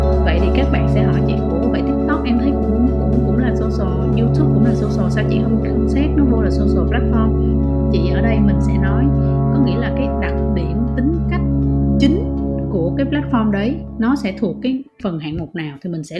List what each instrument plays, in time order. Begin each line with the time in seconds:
Already playing: synth drone C#2 C#3, ambient pad A3 F#4 C#5, synth texture E5
10.41 synth drone C#2 C#3, ambient pad G#3
10.62 ambient pad E4
10.80 ambient pad C#5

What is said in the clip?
Vậy thì các bạn sẽ hỏi chị, ủa vậy TikTok em thấy cũng cũng cũng là social, YouTube cũng là social, sao chị không không xét nó vô là social platform? Chị ở đây mình sẽ nói có nghĩa là cái đặc điểm tính cách chính của cái platform đấy nó sẽ thuộc cái phần hạng mục nào thì mình sẽ